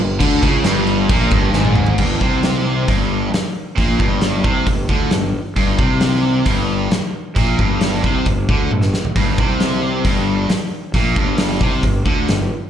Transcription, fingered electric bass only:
0.00 0.18 G1 medium
0.20 0.41 D2 loud
0.43 0.64 C#2 medium
0.65 1.07 G1 medium
1.09 1.30 A#1 medium
1.31 1.52 G1 medium
1.54 1.95 G#1 medium
1.99 2.20 G1 medium
2.21 2.84 C2 medium
2.88 3.30 G1 medium
3.33 muted fingered electric bass stroke soft
3.78 3.99 A#1 loud
4.00 4.42 G1 loud
4.44 4.66 C2 medium
4.67 4.88 G1 medium
4.89 5.11 D2 medium
5.14 5.34 G1 medium
5.56 5.77 G1 medium
5.79 6.42 C2 loud
6.46 6.88 G1 medium
6.93 muted fingered electric bass stroke soft
7.36 7.57 A#1 medium
7.59 8.01 G1 loud
8.03 8.24 C2 medium
8.26 8.47 G1 medium
8.49 8.69 D2 medium
8.74 8.93 G1 medium
9.17 9.37 G1 loud
9.39 10.02 C2 medium
10.05 10.46 G1 medium
10.50 muted fingered electric bass stroke soft
10.94 11.15 A#1 loud
11.17 11.58 G1 loud
11.61 11.82 C2 medium
11.84 12.05 G1 medium
12.06 12.27 D2 medium
12.29 12.50 G1 medium

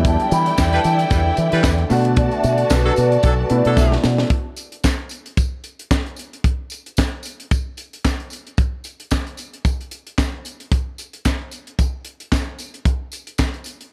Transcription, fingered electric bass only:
0.00 0.16 E2 loud
0.32 0.50 E3 loud
0.58 0.77 E2 medium
0.85 1.04 E3 loud
1.11 1.30 E2 loud
1.38 1.48 E3 loud
1.53 1.61 E3 medium
1.64 1.83 E2 medium
1.91 2.28 B2 medium
2.44 2.63 B2 loud
2.71 2.90 B1 loud
2.98 3.16 B2 loud
3.24 3.43 B1 loud
3.51 3.61 B2 loud
3.66 3.74 B2 medium
3.77 3.96 B1 medium
4.04 4.23 B2 loud

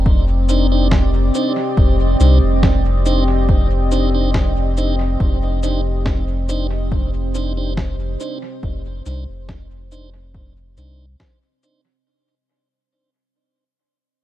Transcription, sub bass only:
0.00 1.31 F1 loud
1.77 2.15 F1 medium
2.20 2.40 C2 medium
2.42 5.16 F1 medium
5.20 8.16 F1 loud
8.63 9.01 F1 medium
9.06 9.26 C2 medium
9.29 10.77 F1 medium
10.78 11.15 C2 loud

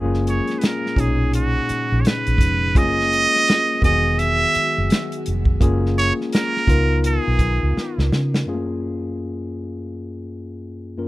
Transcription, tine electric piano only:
0.00 0.97 A#3 medium
0.00 0.96 C#4 medium
0.00 0.97 F4 medium
0.00 0.97 G#4 medium
0.96 2.71 A#2 medium
0.96 2.72 C#4 medium
0.96 2.72 D#4 medium
0.96 2.73 G#4 medium
2.75 2.83 G#3 soft
2.75 3.83 C#4 medium
2.75 3.83 F4 medium
2.75 3.83 G#4 medium
2.82 3.85 A#3 medium
3.81 5.57 D#3 medium
3.81 5.57 B3 medium
3.81 5.58 F#4 medium
3.81 5.59 G#4 medium
5.60 6.68 A#3 medium
5.60 6.68 C#4 medium
5.60 6.68 F4 medium
5.60 6.69 G#4 medium
6.67 8.42 B3 medium
6.67 8.43 D#4 medium
6.67 8.44 F4 medium
6.67 8.44 A#4 medium
8.46 10.92 F#2 medium
8.46 8.54 A3 soft
8.46 10.93 C#4 medium
8.46 10.93 F4 medium
8.46 10.94 G#4 medium
8.53 10.96 A#3 medium
10.97 11.07 F#2 soft
10.97 11.07 A#3 soft
10.97 11.07 C#4 soft
10.97 11.07 F4 soft
10.97 11.07 A#4 soft

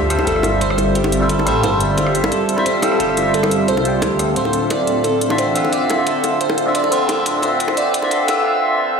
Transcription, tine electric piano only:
0.00 0.09 G3 medium
0.00 0.09 F4 medium
0.00 0.10 A4 medium
0.00 0.11 C5 medium
0.00 0.11 E5 medium
0.09 0.23 G3 medium
0.09 0.25 F4 medium
0.09 0.25 A4 medium
0.09 0.26 C5 medium
0.09 0.26 E5 medium
0.24 1.18 G3 medium
0.24 1.19 F4 medium
0.24 1.19 A4 medium
0.29 1.20 C5 medium
0.29 1.21 E5 medium
1.20 1.44 G3 medium
1.20 1.44 F4 medium
1.20 1.45 A4 medium
1.20 1.45 C5 medium
1.20 1.45 E5 medium
1.45 1.59 G3 loud
1.45 1.61 F4 medium
1.45 1.62 A4 medium
1.45 1.62 C5 medium
1.45 1.62 E5 loud
1.61 2.54 G3 medium
1.61 2.55 F4 medium
1.61 2.55 A4 medium
1.65 2.56 C5 medium
1.65 2.57 E5 medium
2.56 2.80 G3 medium
2.56 2.81 F4 medium
2.56 2.81 A4 medium
2.56 2.81 C5 medium
2.56 2.82 E5 medium
2.81 2.96 G3 medium
2.81 2.98 F4 medium
2.81 2.98 A4 medium
2.81 2.98 C5 medium
2.81 2.99 E5 medium
2.97 3.81 G3 medium
2.97 3.83 F4 medium
2.97 3.84 A4 medium
3.01 3.84 C5 medium
3.01 3.85 E5 medium
3.82 4.33 G3 medium
3.82 4.34 F4 medium
3.82 4.34 A4 medium
3.87 4.35 C5 medium
3.87 4.36 G5 medium
4.34 5.27 D3 medium
4.34 5.28 C4 medium
4.34 5.29 F4 medium
4.39 5.30 E5 medium
5.29 5.53 D3 medium
5.29 5.53 C4 medium
5.29 5.54 F4 medium
5.29 5.54 E5 medium
5.54 5.69 D3 medium
5.54 5.70 C4 medium
5.54 5.71 F4 medium
5.54 5.71 E5 medium
5.70 6.63 D3 medium
5.70 6.64 C4 medium
5.70 6.65 F4 medium
5.76 6.66 E5 medium
6.65 6.89 D3 medium
6.65 6.90 C4 medium
6.65 6.90 F4 medium
6.65 6.91 E5 medium
6.90 7.05 D3 loud
6.90 7.07 C4 medium
6.90 7.07 F4 medium
6.90 7.08 E5 loud
7.06 8.00 D3 medium
7.06 8.01 C4 medium
7.06 8.01 F4 medium
7.12 8.02 E5 medium
8.02 8.26 D3 medium
8.02 8.26 C4 medium
8.02 8.27 F4 medium
8.02 8.27 E5 medium
8.27 8.41 D3 medium
8.27 8.43 C4 medium
8.27 8.44 F4 medium
8.27 8.44 E5 medium
8.43 8.99 D3 medium
8.43 8.99 C4 medium
8.43 8.99 F4 medium
8.48 8.99 E5 medium

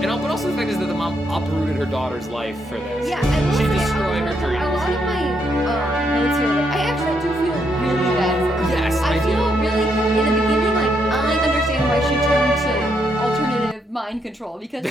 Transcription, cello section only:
0.00 0.91 A2 medium
0.95 2.09 F#2 medium
2.10 2.66 D2 medium
2.66 3.18 B3 medium
3.21 4.31 A3 medium
4.30 5.38 F#3 medium
5.38 7.00 D3 loud
7.00 7.53 E3 medium
7.53 8.62 F#3 medium
8.63 9.18 E3 medium
9.18 11.27 A3 loud
11.28 11.79 E4 medium
11.79 12.80 D4 loud
12.82 13.71 A3 medium

